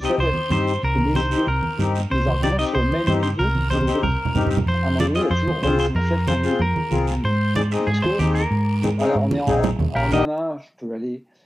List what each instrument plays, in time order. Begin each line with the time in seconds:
0.01 accordion C4 D#4 G4, clean electric guitar D#5, short guiro
0.18 fingered electric bass C2, clean electric guitar C5, high conga, long guiro
0.34 high conga
0.50 fingered electric bass G2, accordion C4 D#4 G4, clean electric guitar C5, high conga, short guiro
0.68 short guiro
0.82 fingered electric bass C2, clean electric guitar A#4, high conga, long guiro
0.98 high conga
1.14 accordion C4 D#4 G4, clean electric guitar C5, high conga, short guiro
1.30 accordion C4 D#4 G4, short guiro
1.47 fingered electric bass C2, clean electric guitar A#4, high conga, long guiro
1.63 high conga
1.78 fingered electric bass G2, accordion C4 D#4 G4, high conga, short guiro
1.95 short guiro
2.11 fingered electric bass C2, clean electric guitar C5, high conga, long guiro
2.28 high conga
2.42 accordion C4 D#4 G4, clean electric guitar D5, high conga, short guiro
2.58 accordion C4 D#4 G4, clean electric guitar D#5, short guiro
2.74 fingered electric bass C2, clean electric guitar C5, high conga, long guiro
2.92 high conga
3.06 fingered electric bass G2, accordion C4 D#4 G4, clean electric guitar C5, high conga, short guiro
3.23 clean electric guitar C5, short guiro
3.39 fingered electric bass C2, clean electric guitar A#4, high conga, long guiro
3.55 high conga
3.70 accordion C4 D#4 G4, clean electric guitar C5, high conga, short guiro
3.81 high conga
3.87 accordion C4 D#4 G4, short guiro
4.03 fingered electric bass C2, clean electric guitar A#4, low conga, long guiro
4.25 low conga
4.35 fingered electric bass G2, accordion C4 D#4 G4, low conga, short guiro
4.47 low conga, short guiro
4.57 low conga
4.66 fingered electric bass F2, clean electric guitar C5, high conga, long guiro
4.99 accordion C4 F4 G#4, clean electric guitar D5, high conga, short guiro
5.15 accordion C4 F4 G#4, clean electric guitar D#5, short guiro
5.30 fingered electric bass F2, clean electric guitar C5, high conga, long guiro
5.47 high conga
5.62 fingered electric bass C2, accordion C4 F4 G#4, clean electric guitar C5, high conga, short guiro
5.79 clean electric guitar C5, short guiro
5.95 fingered electric bass F2, clean electric guitar A#4, high conga, long guiro
6.27 accordion C4 F4 G#4, clean electric guitar C5, high conga, short guiro
6.43 accordion C4 F4 G#4, short guiro
6.59 fingered electric bass F2, clean electric guitar A#4, high conga, long guiro
6.76 high conga
6.91 fingered electric bass C2, accordion C4 F4 G#4, high conga, short guiro
7.07 short guiro
7.24 fingered electric bass G#2, clean electric guitar C5, high conga, long guiro
7.55 accordion C4 D#4 G#4, clean electric guitar D5, high conga, short guiro
7.71 accordion C4 D#4 G#4, clean electric guitar D#5, short guiro
7.87 fingered electric bass G#2, clean electric guitar G#4, high conga, long guiro
8.02 clean electric guitar C5, high conga
8.19 fingered electric bass D#2, accordion C4 D#4 G#4, clean electric guitar G4, high conga, short guiro
8.35 clean electric guitar A#4, short guiro
8.51 fingered electric bass G#2, high conga, long guiro
8.83 accordion C4 D#4 G#4, high conga, short guiro
8.99 accordion C4 D#4 G#4, short guiro
9.15 fingered electric bass G#2, high conga, long guiro
9.31 high conga
9.47 fingered electric bass A#1, accordion C4 D#4 G#4, low conga, short guiro
9.63 low conga, short guiro
9.79 fingered electric bass D#2, high conga, low conga, long guiro
9.95 fingered electric bass A#1, clean electric guitar G4 A#4
10.11 accordion A#3 D#4 G4, clean electric guitar A#4 D#5, high conga, short guiro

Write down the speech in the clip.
souhaite être, que mes idées et que mes arguments soient au même niveau que les autres. À un moment donné, il y a toujours, oui, mais c'est mon chef qui vient de le dire. Hmm. Hmm. Est-ce que, alors on est en, en un à un, je peux aller